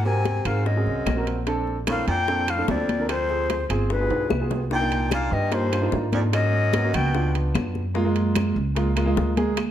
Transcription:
Already playing: G#2
0.04 C3 C4 F#4 A#4 G#5, high bongo, high conga
0.25 high bongo, high conga, high timbale, low timbale
0.45 G#2 C4 F#4 A#4 F5, high bongo, high conga, high timbale, claves
0.66 F#2 D#5, high bongo, high conga
0.76 C4 F#4 G#4
0.86 C2, high conga
1.06 A#1, high bongo, low bongo, high conga, high timbale, low timbale, claves
1.16 C4 F#4 A#4
1.27 high bongo, high timbale
1.47 C4 D4 A4, high bongo, high conga, high timbale
1.67 high conga
1.87 A2 C4 D4 A#4 F5, high bongo, high conga, high timbale, low timbale, claves
2.08 F2 A#2 G5, high bongo, high conga, high timbale
2.27 C4 D4 A4, high bongo, high conga
2.48 A2 F5, high bongo, high conga, high timbale, claves
2.57 C4 D4 A4
2.68 D2 F2 D5, high bongo, low bongo, high conga, low timbale
2.89 high bongo, high conga, high timbale
2.98 C4 D4 A#4
3.09 F2 C5, high bongo, high conga, high timbale, claves
3.28 C4 F4 G#4, high bongo, high conga
3.50 high bongo, high conga, high timbale, low timbale
3.69 G1 C4 F4 G#4, high bongo, high conga, high timbale, claves
3.90 D2 B4, high bongo, high conga
3.99 B3 F4 G#4
4.10 B1, high conga, high timbale
4.30 C2, high bongo, high conga, low timbale, claves
4.40 B3 F4 G#4
4.51 low bongo, low timbale
4.70 A#2 A#3 D4 D#4 F4 G5, high bongo, high conga
4.81 A#3 D4 D#4 F4
4.91 high bongo, high conga, high timbale
5.11 A#2 F5, high bongo, high conga, high timbale, claves
5.32 G2 D#5
5.51 D#2 A#3 D4 D#4 F4 C5, high bongo, high conga, high timbale
5.72 A#3 D4 D#4 F4, high bongo, high conga, high timbale, claves
5.82 A#3 D4 D#4 F4
5.92 G#2 A#3 D4 D#4 F4, high bongo, low bongo, high conga, low timbale
6.12 F2 A#3 D4 D#4 F4 D5, high bongo, high conga, high timbale
6.33 F#2 D#5, high bongo, high conga, high timbale, claves
6.53 high conga
6.73 A#3 B3 F#4, high bongo, high conga, high timbale
6.83 A#3 B3 F#4
6.93 C#2 B2 G5, high bongo, high conga, low conga, high timbale, claves
7.13 B3 D4 F4, high bongo, high conga
7.35 high bongo, high conga, high timbale
7.55 F#2, high bongo, low bongo, high conga, high timbale, claves
7.75 high bongo, high conga
7.94 G#3 A#3 F4, high bongo, high conga
8.04 G#3 A#3 F4
8.16 high bongo, high conga, high timbale
8.35 high bongo, high conga, high timbale, claves
8.56 C#2
8.75 G#3 A#3 F4, high bongo, high conga, high timbale
8.96 G#3 A#3 F4, high bongo, high conga, high timbale, claves
9.06 G#3 A#3 F4
9.16 D2 G#3 A#3 F4, high bongo, low bongo, high conga
9.36 G#3 A#3 G#4, high bongo, high conga, high timbale
9.57 high bongo, high conga, high timbale, claves

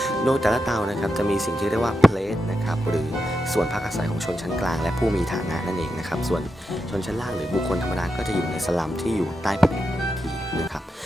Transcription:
Already playing: D2 G4 C5
0.04 D#2
0.09 E2 E3 G3 C4 E4 G4
0.40 A4 C5
0.81 F#4 A4
0.92 E2 E3 G3 C4 E4 G4 B4
0.96 G4
1.08 G4 C5
1.74 E2 E3 G3 C4 E4 F#4 G4
1.89 G4
2.01 A4
2.28 A1 A2 E3 A3 C4 E4 A4
2.85 C5 E5
3.10 E1 E2 E3 A3 C4 E4 A4 C5 F#5
3.94 A1 A2 E3 A3 C4 E4 A4
4.22 A1 C5 E5
4.28 G#1
4.35 A1
4.42 A#1
4.47 B1 B2 D#3 F#3 B3 D#4 F#4 B4 D#5
4.51 F#4
4.77 F#4 B4
5.29 F#1 F#2 D#3 F#3 B3 D#4 F#4 B4
5.33 F#4
6.13 B1 B2 D#3 F#3 B3 D#4 F#4
6.67 F#1 F#2 D#3 F#3 B3 D#4 F#4
6.71 F#4
7.25 B4 D#5
7.49 B1 B2 D#3 F#3 B3 D#4 F#4 C5 E5
7.79 D#5 F#5
8.08 D#5 F#5
8.33 F#1 F#2 D#3 F#3 B3 D#4 F#4
8.61 B4 D#5
8.86 E2 E3 G3 B3 E4 G4
8.90 G4
9.44 B4 E5
9.68 B1 B2 E3 G3 B3 E4 G4 D#5 F#5
9.72 G4
9.99 E5 G5
10.26 E5 G5
10.52 E2 E3 G3 B3 E4 G4

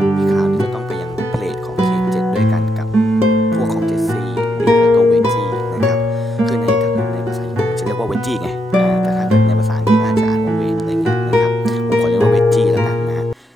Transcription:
Already playing: G2 G3 D4
0.00 D3 G4
0.30 D4
0.59 B2 F#4
0.90 A4
1.18 B3 A4
1.49 F#4
1.78 F#3 B4
2.07 F#4
2.36 A2 C5
2.94 A3
3.22 C5
3.52 E3
3.82 E4
4.08 A#2 F#4
4.37 A#4
4.60 G#4
4.66 A#3 A#4
5.23 A#2 B4
5.52 F#4
5.80 A#2 C#5
6.39 A#3
6.68 C#5
6.98 A#2 F#4
7.27 F#4
7.56 B2 A4
7.86 B4
8.15 B3
8.45 F#4
8.72 F#3 D5
9.03 F#4
9.30 A2 C5
9.87 A3 B4
10.17 A4
10.47 E3
10.78 E4
11.05 A#2 F#4
11.33 A#4
11.65 A#3
11.92 A#4
12.20 A#2 G#4
12.52 E4
12.77 A#2 A#4

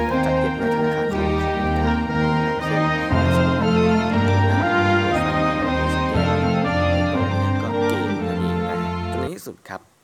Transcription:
Already playing: A#3 F4 A#4 G#5 A#5
0.00 G#5
0.10 D#2 A#3 C4 D#4 C5 G5 C6
0.26 A#5
0.37 A#3 G5
0.53 A#5
0.59 D#2 A#3 C4 D#4 A#4 G5 A#5
0.65 G5
0.78 A#5
0.87 A#3 G5
1.03 A#5
1.11 D#2 G3 A#3 D#4 G4 G5
1.19 F4
1.26 G4 A#5
1.38 G5
1.49 A#5
1.61 D#2 C4 G5
1.74 A#5
1.85 A#3 A#4 G5 A#5
1.99 A#5
2.09 D#2 A#3 C4 D#4 A#4 G5 A#5
2.24 C6
2.36 D#4 A#5
2.49 C6
2.60 D#2 C4 D#4 D#5 G5 A#5 D#6
2.67 D5
2.74 D#5 C6
2.85 A#3 A#5
2.99 C6
3.10 F2 A3 C4 D#4 C5 F5 C6 F6
3.26 D#6
3.37 C4 F6
3.50 D#6
3.61 F2 A3 D#4 F4 A4 F5 A5 F6
3.76 D#6
3.89 F6
4.01 D#6
4.11 G2 G3 A#3 D4 A#4 G5 A#5
4.26 D6
4.37 C4 A#5
4.51 D6
4.61 G2 A#3 F4 F5 A#5 F6
4.77 D6
4.90 A#5
5.02 D6
5.12 D#2 G3 C4 D#4 D#5 G5 D#6
5.28 C6
5.41 D#6
5.51 C6
5.62 D#2 G3 C4 D#4 C5 G5 C6 D#6
5.79 C6
5.91 D#6
6.03 C6
6.13 F2 D#3 A3 C4 D4 A4 F5 A5 F6
6.28 D#6
6.41 C4 F6
6.54 D#6
6.64 F2 D4 D5 D6 F6
6.79 D#6
6.91 C4 F6
7.05 D#6
7.15 G2 D3 A#3 C4 D4 C5 G5 A#5 C6
7.31 D6
7.42 C4 A#5
7.56 D6
7.68 G2 D3 A#3 D4 A#4 G5 A#5
7.81 D6
7.94 A#5
8.07 G3 G4 G5 D6
8.19 F2 F3 A3 C4 F4 A4 F5 A5
8.35 C6
8.48 A5
8.62 C6
8.75 F2 A3 A5
8.91 C6
9.03 A5
9.17 C6

